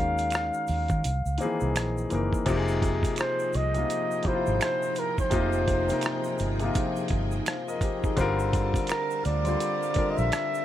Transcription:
Already playing: fingered electric bass D#2, grand piano D#3 G#3 C#4 F#4 A#4, flugelhorn F5
0.18 closed hi-hat, shaker
0.30 finger snap, closed hi-hat, shaker
0.35 cross-stick
0.54 shaker
0.67 fingered electric bass D#2, open hi-hat, shaker
0.88 fingered electric bass D#3, kick, closed hi-hat, shaker
1.04 fingered electric bass C2, closed hi-hat, shaker
1.26 fingered electric bass C#2, shaker
1.38 grand piano D#3 A#3 C4 D#4, closed hi-hat, shaker
1.42 grand piano E3 G#4
1.60 fingered electric bass C2, shaker
1.76 fingered electric bass A#1, finger snap, cross-stick, closed hi-hat, shaker
1.97 shaker
2.10 fingered electric bass F#1, grand piano E3 A#3 C4 D#4, closed hi-hat, shaker
2.14 grand piano A#4
2.33 kick, shaker
2.46 fingered electric bass F1, grand piano C3 F3 A#3 D#4, string machine F3 D#4 G#4 G5, kick, closed hi-hat, crash, shaker
2.50 grand piano G4
2.56 grand piano G#4
2.68 shaker
2.82 kick, closed hi-hat, shaker
3.03 kick, closed hi-hat, shaker
3.16 flugelhorn C5, finger snap, closed hi-hat, shaker
3.21 cross-stick
3.39 shaker
3.53 fingered electric bass C2, flugelhorn D#5, closed hi-hat, shaker
3.74 grand piano C3 F3 A#3 D#4, closed hi-hat, shaker
3.78 grand piano F4
3.90 closed hi-hat, shaker
4.11 shaker
4.23 grand piano C3 F3 A#3 D#4, muted fingered electric bass stroke, kick, closed hi-hat
4.27 grand piano E4, flugelhorn C5
4.34 grand piano F4
4.47 fingered electric bass G#1, shaker
4.61 flugelhorn C5, finger snap, cross-stick, closed hi-hat, shaker
4.82 shaker
4.95 flugelhorn A#4, closed hi-hat, shaker
5.18 flugelhorn C5, kick, shaker
5.30 fingered electric bass F1, grand piano C3 F3 A#3 D#4, kick, closed hi-hat, shaker
5.34 grand piano F4
5.53 shaker
5.68 kick, closed hi-hat, shaker
5.88 grand piano C3 F3 A#3 D#4, closed hi-hat, shaker
5.92 grand piano A#4
6.01 finger snap, closed hi-hat, shaker
6.06 cross-stick
6.24 shaker
6.38 fingered electric bass G1, closed hi-hat, shaker
6.59 grand piano C3 F3 A#3 D#4, closed hi-hat, shaker
6.64 grand piano F4
6.75 kick, closed hi-hat, shaker
6.96 shaker
7.08 fingered electric bass G1, kick, closed hi-hat
7.31 shaker
7.46 grand piano C5 F5, finger snap, cross-stick, closed hi-hat, shaker
7.68 grand piano A#4 D#5, shaker
7.81 grand piano G4 C5, kick, closed hi-hat, shaker
8.04 grand piano D#4 G#4, kick, shaker
8.16 fingered electric bass G1, grand piano D3 G3 C4 F4, string machine G3 F4 A#4 A5, kick, closed hi-hat, shaker
8.21 grand piano A#4
8.39 shaker
8.53 kick, closed hi-hat, shaker
8.74 kick, closed hi-hat, shaker
8.87 flugelhorn A#4, finger snap, closed hi-hat, shaker
8.92 cross-stick
9.10 shaker
9.25 fingered electric bass D2, flugelhorn D5, closed hi-hat, shaker
9.44 grand piano D3 G3 C4 F4, closed hi-hat, shaker
9.48 grand piano C5
9.60 closed hi-hat, shaker
9.83 shaker
9.94 grand piano D3 G3 C4 F4, muted fingered electric bass stroke, kick, closed hi-hat
9.98 grand piano A#4
10.10 flugelhorn D#5
10.17 fingered electric bass A#1, flugelhorn E5, shaker
10.32 finger snap, cross-stick, closed hi-hat, shaker
10.54 shaker

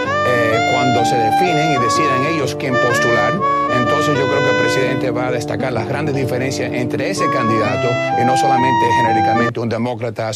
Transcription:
Already playing: steel-string acoustic guitar D3
0.05 steel-string acoustic guitar G2 F4, harmonica D5
0.36 steel-string acoustic guitar D4
0.52 steel-string acoustic guitar D3, harmonica F5
0.83 steel-string acoustic guitar F4
1.00 steel-string acoustic guitar D2, harmonica G5
1.31 harmonica G5
1.46 steel-string acoustic guitar D3, harmonica F5
1.79 steel-string acoustic guitar B3, harmonica C#5
1.95 steel-string acoustic guitar G2 F4
2.25 steel-string acoustic guitar D4
2.42 steel-string acoustic guitar D3
2.71 steel-string acoustic guitar F4, harmonica D5
2.90 steel-string acoustic guitar D2, harmonica D5
3.38 steel-string acoustic guitar D3, harmonica C#5
3.68 steel-string acoustic guitar B3, harmonica D5
3.85 steel-string acoustic guitar G2 F4, harmonica D5
4.15 steel-string acoustic guitar D4, harmonica B4
4.33 steel-string acoustic guitar D3
4.64 steel-string acoustic guitar F4
4.82 steel-string acoustic guitar D2
5.28 steel-string acoustic guitar D3
5.59 steel-string acoustic guitar B3
5.75 steel-string acoustic guitar G2 F4
6.05 steel-string acoustic guitar B3
6.13 steel-string acoustic guitar D4
6.23 steel-string acoustic guitar D3
6.52 steel-string acoustic guitar F4
6.69 steel-string acoustic guitar D2
7.16 steel-string acoustic guitar D3, harmonica C#5
7.48 steel-string acoustic guitar B3
7.64 steel-string acoustic guitar C3 G4, harmonica E5
7.95 steel-string acoustic guitar E4
8.10 steel-string acoustic guitar E3, harmonica G5
8.43 steel-string acoustic guitar G4
8.59 steel-string acoustic guitar G2, harmonica A#5
8.89 harmonica A#5
9.08 steel-string acoustic guitar E3, harmonica G5
9.37 steel-string acoustic guitar A#3, harmonica D5

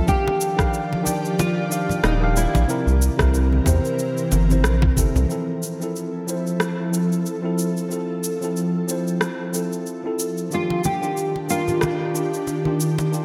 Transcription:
0.05 tine electric piano D#3 D4 G4 F5, ambient pad F3 G4 D5, nylon-string guitar G4, kick, cabasa
0.28 muted conga
0.41 cabasa
0.56 tine electric piano D#3 D4 G4 F5, kick, cross-stick, cabasa
0.74 cabasa
0.93 muted conga, high conga
1.03 tine electric piano D#3 D4 G4 G5, high conga, cabasa
1.25 cabasa
1.39 nylon-string guitar F4, muted conga, cabasa
1.69 tine electric piano D#3 D4 G4 F5, cabasa
1.89 low conga, cabasa
2.04 analog synth bass D#1, nylon-string guitar D#4, cross-stick, muted conga, cabasa
2.20 tine electric piano D#3 D4 G4 F5
2.36 nylon-string guitar E4, cabasa
2.55 analog synth bass A#1, muted conga, low conga, cabasa
2.67 tine electric piano C3 C4 E4 A#4, ambient pad E3 C4 A#4, cabasa
2.87 analog synth bass C2, cabasa
3.02 cabasa
3.17 analog synth bass C2, tine electric piano C3 C4 E4 A#4, kick, cross-stick, muted conga, cabasa
3.34 cabasa
3.52 high conga
3.65 analog synth bass E2, tine electric piano C3 C4 E4 C5, kick, muted conga, high conga, cabasa
3.85 cabasa
3.99 cabasa
4.17 cabasa
4.32 analog synth bass G1, muted conga, high conga, cabasa
4.49 tine electric piano C3 C4 E4 C5, low conga, cabasa
4.64 analog synth bass A#1, cross-stick, cabasa
4.82 kick, muted conga
4.96 analog synth bass G1, tine electric piano C3 C4 E4 A4, kick, cabasa
5.15 analog synth bass C2, low conga, cabasa
5.28 tine electric piano F3 C4 E4 A4, ambient pad F3 E4 A4, cabasa
5.63 cabasa
5.80 tine electric piano F3 C4 E4 A4, cabasa
5.96 cabasa
6.27 tine electric piano F3 C4 E4 C5, cabasa
6.47 cabasa
6.60 cross-stick, cabasa
6.91 tine electric piano F3 C4 E4 A4, cabasa
7.12 cabasa
7.26 cabasa
7.42 tine electric piano F3 C4 E4 A4
7.58 cabasa
7.77 cabasa
7.89 tine electric piano F3 C4 E4 A4, cabasa
8.24 cabasa
8.41 tine electric piano F3 C4 E4 A4, cabasa
8.56 cabasa
8.88 tine electric piano F3 C4 E4 C5, cabasa
9.08 cabasa
9.21 cross-stick, cabasa
9.52 tine electric piano F3 C4 E4 A4, cabasa
9.73 cabasa
9.86 cabasa
10.04 tine electric piano F3 C4 E4 A4
10.19 cabasa
10.38 cabasa
10.50 tine electric piano D#3 D4 F4 G4, ambient pad D#3 D4 G4, nylon-string guitar F4, cabasa
10.70 muted conga
10.84 nylon-string guitar G4, high conga, cabasa
11.01 tine electric piano D#3 D4 F4 G4, cabasa
11.17 cabasa
11.36 muted conga
11.48 tine electric piano D#3 D4 F4 A#4, nylon-string guitar F4, cabasa
11.68 low conga, cabasa
11.81 cross-stick, muted conga, high conga, cabasa
12.13 tine electric piano D#3 D4 F4 G4, cabasa
12.34 cabasa
12.47 muted conga, cabasa
12.65 tine electric piano D#3 D4 F4 G4, high conga
12.80 cabasa
12.98 muted conga, cabasa
13.11 tine electric piano D#3 D4 F4 G4, cabasa

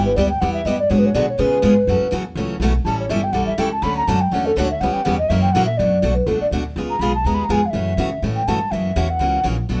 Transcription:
Already playing: upright bass G1, steel-string acoustic guitar G3 B3 E4 G4
0.05 ocarina B4
0.16 upright bass D2, steel-string acoustic guitar G3 B3 E4 G4, ocarina D5
0.29 ocarina G5
0.41 upright bass E2, steel-string acoustic guitar G3 B3 E4 G4, ocarina F#5
0.54 ocarina E5
0.65 upright bass G2, steel-string acoustic guitar G3 B3 E4 G4, ocarina D#5
0.79 ocarina D5
0.90 upright bass G#2, steel-string acoustic guitar D3 F#3 B3 F#4 G#4, ocarina C#5
0.99 ocarina B4
1.06 ocarina C#5
1.14 upright bass B2, steel-string acoustic guitar D3 F#3 B3 F#4 G#4, ocarina D5
1.29 ocarina C#5
1.38 steel-string acoustic guitar C#3 G#3 B3 F4 G#4, upright bass C#3, ocarina B4
1.62 upright bass G#2, steel-string acoustic guitar C#3 G#3 B3 F4 G#4
1.87 upright bass F#2, steel-string acoustic guitar C#3 E3 F#3 A3 C#4 E4 F#4 A4
2.01 muted upright bass stroke
2.11 upright bass E2, steel-string acoustic guitar C#3 E3 F#3 A3 C#4 E4 F#4 A4
2.35 upright bass C#2, steel-string acoustic guitar C#3 E3 F#3 A3 C#4 E4 F#4 A4
2.60 upright bass B1, steel-string acoustic guitar C#3 E3 F#3 A3 C#4 E4 F#4 A4
2.85 upright bass A1, steel-string acoustic guitar E3 G3 C#4 E4 A4, ocarina A5
3.00 ocarina C#5
3.09 upright bass G1, steel-string acoustic guitar E3 G3 C#4 E4 A4, ocarina E5
3.24 ocarina G5
3.33 upright bass B1, steel-string acoustic guitar E3 G3 C#4 E4 A4, ocarina F#5
3.46 ocarina E5, muted upright bass stroke
3.58 upright bass C#2, steel-string acoustic guitar E3 G3 C#4 E4 A4, ocarina G5
3.72 ocarina A5
3.82 upright bass D2, steel-string acoustic guitar D3 F#3 A3 C#4 F#4 A4, ocarina B5
3.97 ocarina A#5
4.07 upright bass F#2, steel-string acoustic guitar D3 F#3 A3 C#4 F#4 A4, ocarina A5
4.21 ocarina G5
4.32 upright bass E2, steel-string acoustic guitar D3 F#3 A3 C#4 F#4 A4, ocarina F#5
4.46 ocarina A4
4.57 upright bass D2, steel-string acoustic guitar D3 F#3 A3 C#4 F#4 A4, ocarina C#5
4.71 ocarina E5
4.81 upright bass C#2, steel-string acoustic guitar C#3 E3 G3 B3 C#4 E4 G4 B4, ocarina F#5
4.93 ocarina G5, muted upright bass stroke
5.04 upright bass E2, steel-string acoustic guitar C#3 E3 G3 B3 C#4 E4 G4 B4, ocarina F#5
5.18 ocarina D#5
5.29 upright bass F#2, steel-string acoustic guitar C#3 E3 F#3 A#3 C#4 E4 F#4 A#4, ocarina E5
5.42 ocarina G5
5.53 upright bass A#2, steel-string acoustic guitar C#3 E3 F#3 A#3 C#4 E4 F#4 A#4, ocarina F#5
5.66 ocarina E5
5.78 upright bass F#2, steel-string acoustic guitar B2 F#3 A3 D4 F#4, ocarina D5
6.02 upright bass B1, steel-string acoustic guitar B2 F#3 A3 D4 F#4
6.15 ocarina B4
6.26 upright bass C#2, steel-string acoustic guitar B2 F#3 A3 D4 F#4, ocarina A4
6.40 ocarina D5, muted upright bass stroke
6.51 upright bass D2, steel-string acoustic guitar B2 F#3 A3 D4 F#4
6.76 upright bass C#2, steel-string acoustic guitar C#3 G#3 B3 F4 G#4
6.90 ocarina A#5
6.99 upright bass B1, steel-string acoustic guitar C#3 G#3 B3 F4 G#4, ocarina B5
7.15 ocarina A5
7.24 upright bass D#2, steel-string acoustic guitar C#3 G#3 B3 F4 G#4, ocarina A#5
7.34 ocarina B5
7.44 ocarina A#5
7.49 upright bass F2, steel-string acoustic guitar C#3 G#3 B3 F4 G#4, ocarina G#5
7.66 ocarina F5
7.70 upright bass F#2, steel-string acoustic guitar C#3 E3 A3, ocarina E5
7.75 steel-string acoustic guitar C#4 F#4
7.97 upright bass C#3, steel-string acoustic guitar C#3 E3 A3 C#4 F#4
8.22 upright bass A2, steel-string acoustic guitar C#3 E3 A3 C#4 F#4
8.36 ocarina G5
8.48 upright bass G2, steel-string acoustic guitar C#3 E3 A3 C#4 F#4, ocarina A5
8.71 upright bass F#2, steel-string acoustic guitar C#3 E3 A#3 C#4 F#4, ocarina E5
8.96 upright bass E2, steel-string acoustic guitar C#3 E3 A#3 C#4 F#4
9.10 ocarina F#5
9.19 upright bass C#2, steel-string acoustic guitar C#3 E3 A#3 C#4 F#4
9.43 upright bass A#1, steel-string acoustic guitar C#3 E3 A#3 C#4 F#4
9.69 upright bass B1, steel-string acoustic guitar B2 F#3 A3 D4 F#4 B4

